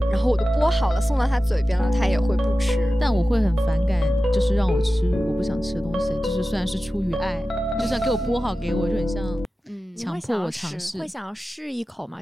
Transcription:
Already playing: A1 A3 C#4 G#4 B4
0.02 C#5
0.39 E5
0.46 E5
0.61 E5
0.69 E5
0.91 E5
1.80 A3 C#4 B4 G#5
2.39 C#5
2.69 B4
3.58 C#5
4.02 C#5
4.24 B4
4.69 A4
5.13 D1 A3 D4 F#4 C#5
5.94 C#5
6.24 B4
7.13 C#5
7.50 E5
7.57 E5
7.72 E5
7.80 E5
8.02 E5
8.68 E1 G3 D4 E4 B4

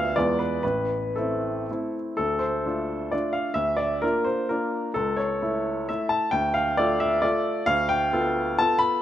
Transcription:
Already playing: D2 B3 D4 F4 E5 F5
0.16 E2 G#3 B3 F4 D5
0.39 B4
0.63 A1 B4
1.16 A3 C4 E4 A4
1.71 A3 C4 E4
2.17 D2 A4
2.39 C5
2.66 A3 D4 F4
3.12 A3 D4 F4 D5
3.33 F5
3.54 D2 E5
3.77 D5
4.02 A#3 D4 F4 A#4
4.25 C5
4.49 A#3 D4 F4 A#4
4.94 C#2 A4
5.16 C#5
5.42 A3 E4 A4
5.89 A3 E4 A4 E5
6.09 A5
6.31 D2 G5
6.54 F5
6.77 A3 F4 A4 D5
7.00 E5
7.22 A3 F4 A4 D5
7.66 D2 F5
7.89 G5
8.13 B3 F4 A4
8.59 B3 F4 A4 A5
8.79 B5

